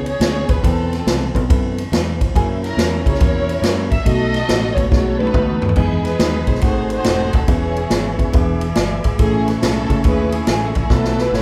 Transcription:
Already playing: fingered electric bass C#2, tine electric piano E4 G#4 B4
0.06 string section G#4 C#5, ride
0.20 fingered electric bass D2, tine electric piano B3 C#4 E4 G#4 C#5, snare, ride
0.49 fingered electric bass D#2, string section B4, kick, ride
0.63 fingered electric bass E2, tine electric piano E3 B3 C4 E4 A4 B4, string section C4 A4, kick, ride
0.93 snare, ride
1.06 fingered electric bass C2, tine electric piano B3 C4 E4 A4 B4, snare, ride
1.33 fingered electric bass B1, tine electric piano B3 C4 E4 A4 B4, kick, ride
1.48 fingered electric bass F#2, tine electric piano B3 C4 E4 A4 B4, kick, ride
1.78 ride
1.92 fingered electric bass E2, tine electric piano D#4 B4, snare, ride
2.20 tine electric piano E4 C5, kick, ride
2.35 fingered electric bass F#2, tine electric piano A#3 C#4 E4 F#4 A#4, string section C#4 E4 G#4, kick, ride
2.64 string section C#4 E4 A#4, snare, ride
2.77 fingered electric bass E2, tine electric piano A#3 C#4 E4 F#4 A#4, snare, ride
3.04 fingered electric bass C#2, tine electric piano A#3 C#4 E4 F#4 G#4, string section E4 A#4 C#5, kick, ride
3.15 snare
3.20 fingered electric bass E2, tine electric piano A#3 C#4 E4 F#4 A#4, kick, ride
3.49 ride
3.62 fingered electric bass F#2, tine electric piano A#3 C#4 E4 F#4 A#4, snare, ride
3.92 string section E5, kick, ride
4.05 fingered electric bass B1, tine electric piano B2 A3 B3 D#4 F#4 A4, string section F#4 A4 D#5, kick, ride
4.34 snare, ride
4.48 fingered electric bass A1, tine electric piano A3 B3 D#4 F#4 A4, snare, ride
4.75 fingered electric bass G#1, tine electric piano A3 B3 D#4 F#4 B4, string section C#5, kick, ride
4.90 fingered electric bass B1, tine electric piano A3 B3 D#4 F#4 G#4, string section F#4 A4 C#5, kick, snare
5.19 string section D#4 F#4 B4, high tom
5.27 high tom
5.34 fingered electric bass D2, tine electric piano A3 B3 D#4 F#4 B4, kick, mid tom
5.62 fingered electric bass D#2, floor tom
5.69 floor tom
5.75 fingered electric bass E2, tine electric piano E3 G#3 B3 D#4 E4 G#4, string section B3 D#4 G#4, tonewheel organ G#4 B4 D#5 B5, kick, crash
6.04 string section D#4 G#4 B4, snare, ride
6.19 fingered electric bass D#2, tine electric piano G#3 B3 D#4 E4 F#4, snare, ride
6.47 fingered electric bass B1, tine electric piano G#3 B3 D#4 E4 G#4, string section C5, kick, ride
6.55 snare
6.61 fingered electric bass G#1, tine electric piano G#2 A3 C4 D#4 F#4 G#4, string section D#4 F#4 C5, tonewheel organ A4 F#5 G#5 C6, kick, ride
6.90 string section D#4 F#4 C5, ride
7.04 fingered electric bass E1, tine electric piano A3 C4 D#4 F#4 A4, snare, ride
7.33 fingered electric bass D#1, string section A4, kick, ride
7.47 fingered electric bass E1, tine electric piano E3 B3 C#4 E4 G#4 B4, string section B3 C#4 G#4, tonewheel organ B4 E5 C#6, kick, ride
7.76 ride
7.90 fingered electric bass G#1, tine electric piano B3 C#4 E4 G#4 C#5, snare, ride
8.17 fingered electric bass F#1, tine electric piano B3 C#4 E4 G#4 B4, kick, ride
8.32 fingered electric bass E1, tine electric piano E3 B3 D4 E4 G#4 B4, tonewheel organ D6, kick, ride
8.61 ride
8.75 fingered electric bass G1, tine electric piano F#4 D5, snare, ride
9.04 fingered electric bass G#1, tine electric piano G#4 E5, kick, ride
9.18 fingered electric bass A1, tine electric piano A2 A3 C#4 E4 G#4 A4, string section C#4 E4 G#4, kick, ride
9.22 tonewheel organ A3 C#6
9.47 string section B4, snare, ride
9.61 fingered electric bass B1, tine electric piano A3 C#4 E4 G#4 A4, string section C#4 E4 A4, snare, ride
9.89 fingered electric bass C#2, tine electric piano A3 C#4 E4 G#4 A4, kick, ride
10.04 fingered electric bass D#2, tine electric piano A3 C#4 E4 G#4 B4, string section E4 G#4 B4, kick, ride
10.32 string section G#4, ride
10.47 fingered electric bass A1, tine electric piano A3 C#4 E4 G#4 A4, string section G#4, snare, ride
10.75 fingered electric bass A#1, string section G#4, kick, ride
10.89 fingered electric bass B1, tine electric piano B2 A3 B3 E4 F#4 A4, string section E4 F#4 A4, tonewheel organ A4 F#5 B5, kick, snare
11.04 snare
11.18 string section B4, snare
11.32 fingered electric bass G#1, tine electric piano A3 B3 E4 F#4 A4, string section C#5, snare

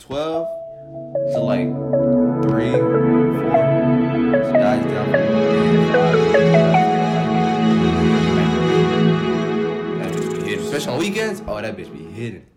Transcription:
0.34 ambient pad C#3 B3 E4 A4, synth pluck E5
1.15 synth pluck C#5
1.35 synth pluck D#5
1.93 synth pluck C#5
2.74 synth pluck B4
2.94 synth pluck A4
3.54 ambient pad E3 A3 F#4 G#4, synth pluck E5
4.33 synth pluck C#5
4.55 synth pluck D#5
5.14 synth pluck C#5
5.94 synth pluck B4
6.13 synth pluck A4
6.34 synth pluck C#5
6.54 synth pluck E5
6.74 ambient pad E3 A3 F#4 G#4, synth pluck F#5

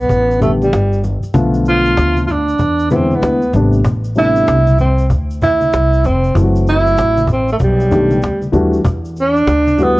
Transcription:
Already playing: tenor saxophone B3
0.09 upright bass A1, cajon bass, shaker
0.31 shaker
0.40 grand piano D3 G3 A3 B3 G4, tenor saxophone A3, cajon bass, low conga, shaker
0.62 tenor saxophone G3, high conga, shaker
0.73 upright bass G1, cajon slap, shaker
0.93 shaker
1.04 cajon slap, low conga, shaker
1.23 muted upright bass stroke, shaker
1.34 upright bass B1, grand piano D3 F3 A3 B3 F4, cajon bass, shaker
1.54 shaker
1.65 tenor saxophone F4, cajon slap, shaker
1.85 shaker
1.97 upright bass D2, cajon slap, high conga, shaker
2.17 high conga, shaker
2.27 tenor saxophone F4, cajon slap, low conga, shaker
2.32 tenor saxophone D4
2.48 shaker
2.59 upright bass E2, cajon bass, shaker
2.79 shaker
2.90 grand piano D3 E3 G#3 B3 E4, tenor saxophone B3, cajon bass, low conga, shaker
2.95 tenor saxophone C4
3.11 high conga, shaker
3.15 tenor saxophone B3
3.22 upright bass D2, cajon slap, shaker
3.42 shaker
3.53 upright bass G#1, grand piano C3 G3 A3 B3 D4, low conga, shaker
3.73 shaker
3.84 upright bass A1, cajon bass, shaker
4.04 shaker
4.16 grand piano C3 G3 A3 B3 D4, tenor saxophone E4, cajon slap, shaker
4.36 shaker
4.47 upright bass C2, cajon slap, high conga, shaker
4.67 high conga, shaker
4.79 tenor saxophone C4, low conga, shaker
4.98 shaker
5.10 upright bass D2, cajon bass, shaker
5.31 shaker
5.42 tenor saxophone E4, cajon bass, low conga, shaker
5.61 high conga, shaker
5.73 upright bass C2, cajon slap, shaker
5.93 shaker
6.04 upright bass F1, tenor saxophone C4, low conga, shaker
6.24 shaker
6.35 upright bass F#1, grand piano E3 F#3 A3 C4 E4, cajon bass, shaker
6.43 grand piano F#4
6.55 shaker
6.67 tenor saxophone E4, shaker
6.86 shaker
6.97 upright bass A1, cajon slap, shaker
7.17 high conga, shaker
7.27 cajon bass, cajon slap, low conga, shaker
7.33 tenor saxophone C4
7.48 shaker
7.52 tenor saxophone A3
7.59 upright bass B1, cajon bass, shaker
7.63 tenor saxophone G3
7.80 shaker
7.90 grand piano D#3 A3 B3 D4 G4, cajon bass, low conga, shaker
8.11 high conga, shaker
8.22 upright bass D2, cajon slap, shaker
8.42 high conga, shaker
8.52 upright bass D#2, grand piano E3 G3 A3 D4 F#4, high conga, low conga, shaker
8.73 shaker
8.85 upright bass E2, cajon bass, shaker
9.05 shaker
9.16 cajon slap, shaker
9.21 tenor saxophone D4
9.36 shaker
9.47 upright bass D2, cajon slap, high conga, shaker
9.67 high conga, shaker
9.78 grand piano E3 G3 A3 D4 F#4, low conga, shaker
9.83 tenor saxophone B3

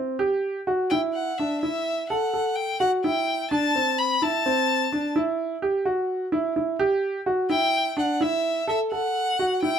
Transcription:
Already playing: grand piano C4
0.19 grand piano G4
0.67 grand piano F#4
0.90 grand piano E4, violin G5
1.14 violin F#5
1.38 grand piano D4, violin E5
1.62 grand piano E4, violin E5
2.09 grand piano A4, violin F#5
2.34 grand piano A4
2.56 violin G5
2.80 grand piano F#4, violin F#5
3.04 grand piano E4, violin G5
3.51 grand piano D4, violin A5
3.75 grand piano C4
3.98 violin B5
4.22 grand piano E4, violin A5
4.46 grand piano C4
4.92 grand piano D4
5.16 grand piano E4
5.62 grand piano G4
5.85 grand piano F#4
6.32 grand piano E4
6.56 grand piano E4
6.79 grand piano G4
7.26 grand piano F#4
7.50 grand piano E4, violin G5
7.97 grand piano D4, violin F#5
8.21 grand piano E4, violin E5
8.68 grand piano A4, violin E5
8.92 grand piano A4, violin F#5
9.39 grand piano F#4
9.63 grand piano E4, violin G5

